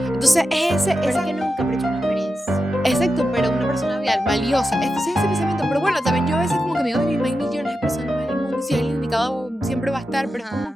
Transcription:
Already playing: C2 C3
0.07 A#4
0.25 G3 C4 D#4 C5
0.51 D#5
0.69 G1 G2 D5
0.96 D#5
1.14 G3 B3 F4 F5
1.41 G5
1.58 C2 C3
1.84 F5
2.02 G3 A#3 D#4 D#5
2.47 G1 G2 D5
2.73 C5
2.91 B1 B2 D5
3.19 C5
3.36 C2 C3 D#5
3.63 C#5
3.81 G#3 D#4 D#5
4.07 G5
4.26 C#2 C#3 F5
4.53 G5
4.72 F3 G#3 C#4 G#5
4.96 A#5
5.15 G#1 G#2 G#5
5.42 G5
5.62 D#3 C4 D#4 G#5
5.86 C6
6.05 F1 F2 A5
6.32 A#5
6.50 D#3 C4 F4 A5
6.75 F5
6.94 A#1 A#2 D5
7.20 C5
7.40 G#3 A#3 F4 D5
7.65 F5
7.82 D#2 D#3 E5
8.08 D#5
8.28 G3 A#3 C#4 C#5
8.52 C5
8.71 D#2 D#3 A#4
9.16 G3 A#3 D#4
9.61 A#1 A#2
10.07 G3 A#3 D#4
10.51 G#2 C4

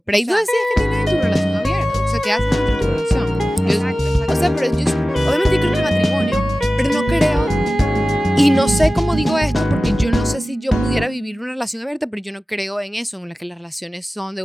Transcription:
0.48 B4
0.76 G#1 D#3 G#3 C#4 F#4 B4, kick, closed hi-hat
0.93 closed hi-hat
1.06 D#5, closed hi-hat
1.22 F#2, closed hi-hat
1.35 snare, closed hi-hat
1.65 G#1 C#5, closed hi-hat
1.81 closed hi-hat
1.94 G#1, closed hi-hat
2.10 closed hi-hat
2.23 B4, closed hi-hat
2.39 G#1
2.52 D#3 G#3 C#4 F#4 B4, snare, closed hi-hat
2.68 kick
2.81 F#1 A#4, closed hi-hat
2.98 closed hi-hat
3.11 A#1 D#3 G#3 C#4 F#4 A#4, kick, closed hi-hat
3.27 closed hi-hat
3.40 G#4, closed hi-hat
3.56 F#2 A#4, closed hi-hat
3.70 snare, closed hi-hat
3.99 C#2, open hi-hat
4.15 kick, closed hi-hat
4.28 D#2 E3 A#3 C#4 D#4 G4, closed hi-hat
4.45 snare, closed hi-hat
4.57 closed hi-hat
4.73 D#2, closed hi-hat
4.86 E3 A#3 C#4 D#4 G4, snare, closed hi-hat
5.08 C#5
5.15 C#2 B4, open hi-hat
5.32 closed hi-hat
5.45 G#1 D#3 G#3 C#4 F#4 B4, kick, closed hi-hat
5.62 closed hi-hat, high conga
5.74 D#5, closed hi-hat
5.91 F#2, closed hi-hat
6.04 snare, closed hi-hat
6.20 high conga
6.32 G#1 C#5, closed hi-hat, low conga
6.49 closed hi-hat
6.60 G#1 B4, closed hi-hat
6.78 closed hi-hat
6.90 B4, closed hi-hat, high conga
7.07 G#1
7.21 D#3 G#3 C#4 F#4 B4, snare, closed hi-hat
7.35 A#4, kick
7.48 F#1 G#4, closed hi-hat, low conga
7.66 snare, closed hi-hat, high conga
7.79 G#1 D#3 G#3 C#4 F#4 C#5, kick, closed hi-hat
7.95 closed hi-hat, high conga
8.09 closed hi-hat
8.25 F#2, closed hi-hat
8.38 snare, closed hi-hat
8.54 snare, high conga
8.67 G#1, open hi-hat, low conga
8.83 kick, snare, closed hi-hat
8.96 G#1, snare
9.13 high conga
9.25 G#5, snare, high conga
9.41 G#1
9.55 D#3 G#3 C#4 F#4 B4 F#5, snare
9.71 D#5, mid tom, low conga
9.84 F#1 B4, snare, low conga
10.00 muted fretless electric bass stroke, kick, high conga
10.13 G#1 D#3 G#3 C#4 F#4 B4, kick, snare, high conga
10.71 G#1 D#3 G#3 C#4 F#4 B4, kick, crash, high conga

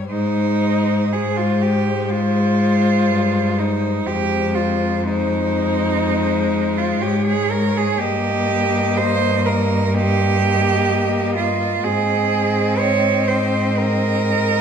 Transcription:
0.09 G#2 G#3 D#4 C5
1.11 G#3 G#4 C5
1.37 F4
1.62 G4
2.10 F4
3.08 G2
3.59 D#4
4.07 F2 G#3 G4 C5
4.55 F4
5.03 G#3 D#4 C5
6.77 F4
7.01 G#2 G4 C#5
7.27 G#4
7.51 A#4
7.77 G#4
7.98 G2 A#3 G4 D#5
8.97 C5
9.46 A#4
9.92 A#3 G4 D#5
11.36 F4
11.82 G#2 C4 G#4 D#5
12.79 C#5
13.28 C5
13.79 A#4

